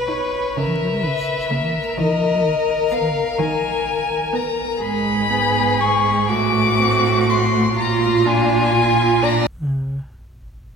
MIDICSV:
0, 0, Header, 1, 5, 480
1, 0, Start_track
1, 0, Tempo, 946372
1, 1003, Time_signature, 6, 3, 24, 8
1, 2442, Tempo, 980392
1, 4720, End_track
2, 0, Start_track
2, 0, Title_t, "Violin"
2, 0, Program_c, 0, 40
2, 44, Note_on_c, 0, 73, 50
2, 294, Note_on_c, 0, 76, 60
2, 301, Note_off_c, 0, 73, 0
2, 1004, Note_off_c, 0, 76, 0
2, 1011, Note_on_c, 0, 75, 67
2, 1480, Note_on_c, 0, 77, 59
2, 1488, Note_off_c, 0, 75, 0
2, 1716, Note_on_c, 0, 80, 67
2, 1724, Note_off_c, 0, 77, 0
2, 2204, Note_on_c, 0, 82, 58
2, 2212, Note_off_c, 0, 80, 0
2, 2441, Note_on_c, 0, 83, 77
2, 2448, Note_off_c, 0, 82, 0
2, 2926, Note_on_c, 0, 85, 66
2, 2934, Note_off_c, 0, 83, 0
2, 3166, Note_off_c, 0, 85, 0
2, 3168, Note_on_c, 0, 86, 83
2, 3657, Note_on_c, 0, 84, 69
2, 3665, Note_off_c, 0, 86, 0
2, 3892, Note_off_c, 0, 84, 0
2, 3897, Note_on_c, 0, 82, 69
2, 4130, Note_on_c, 0, 80, 80
2, 4137, Note_off_c, 0, 82, 0
2, 4606, Note_on_c, 0, 82, 67
2, 4613, Note_off_c, 0, 80, 0
2, 4720, Note_off_c, 0, 82, 0
2, 4720, End_track
3, 0, Start_track
3, 0, Title_t, "Violin"
3, 0, Program_c, 1, 40
3, 0, Note_on_c, 1, 71, 51
3, 291, Note_on_c, 1, 70, 40
3, 299, Note_off_c, 1, 71, 0
3, 523, Note_on_c, 1, 71, 43
3, 531, Note_off_c, 1, 70, 0
3, 762, Note_on_c, 1, 70, 49
3, 769, Note_off_c, 1, 71, 0
3, 2440, Note_off_c, 1, 70, 0
3, 2445, Note_on_c, 1, 68, 62
3, 3166, Note_on_c, 1, 66, 56
3, 3174, Note_off_c, 1, 68, 0
3, 3885, Note_off_c, 1, 66, 0
3, 3888, Note_on_c, 1, 65, 67
3, 4600, Note_on_c, 1, 74, 60
3, 4607, Note_off_c, 1, 65, 0
3, 4720, Note_off_c, 1, 74, 0
3, 4720, End_track
4, 0, Start_track
4, 0, Title_t, "Viola"
4, 0, Program_c, 2, 41
4, 42, Note_on_c, 2, 63, 46
4, 228, Note_off_c, 2, 63, 0
4, 764, Note_on_c, 2, 58, 41
4, 941, Note_off_c, 2, 58, 0
4, 1480, Note_on_c, 2, 59, 47
4, 1657, Note_off_c, 2, 59, 0
4, 2196, Note_on_c, 2, 59, 46
4, 2379, Note_off_c, 2, 59, 0
4, 2445, Note_on_c, 2, 56, 49
4, 2681, Note_on_c, 2, 59, 43
4, 2689, Note_off_c, 2, 56, 0
4, 2923, Note_on_c, 2, 56, 45
4, 2930, Note_off_c, 2, 59, 0
4, 3164, Note_off_c, 2, 56, 0
4, 3169, Note_on_c, 2, 57, 44
4, 3410, Note_on_c, 2, 60, 42
4, 3418, Note_off_c, 2, 57, 0
4, 3650, Note_on_c, 2, 57, 41
4, 3657, Note_off_c, 2, 60, 0
4, 3889, Note_off_c, 2, 57, 0
4, 3892, Note_on_c, 2, 65, 49
4, 4125, Note_on_c, 2, 62, 49
4, 4132, Note_off_c, 2, 65, 0
4, 4358, Note_on_c, 2, 65, 42
4, 4365, Note_off_c, 2, 62, 0
4, 4598, Note_on_c, 2, 62, 45
4, 4606, Note_off_c, 2, 65, 0
4, 4720, Note_off_c, 2, 62, 0
4, 4720, End_track
5, 0, Start_track
5, 0, Title_t, "Cello"
5, 0, Program_c, 3, 42
5, 0, Note_on_c, 3, 47, 50
5, 161, Note_off_c, 3, 47, 0
5, 288, Note_on_c, 3, 49, 55
5, 874, Note_off_c, 3, 49, 0
5, 1002, Note_on_c, 3, 51, 54
5, 1590, Note_off_c, 3, 51, 0
5, 1718, Note_on_c, 3, 51, 58
5, 2312, Note_off_c, 3, 51, 0
5, 2440, Note_on_c, 3, 44, 54
5, 3166, Note_on_c, 3, 45, 55
5, 3173, Note_off_c, 3, 44, 0
5, 3886, Note_off_c, 3, 45, 0
5, 3888, Note_on_c, 3, 46, 60
5, 4720, Note_off_c, 3, 46, 0
5, 4720, End_track
0, 0, End_of_file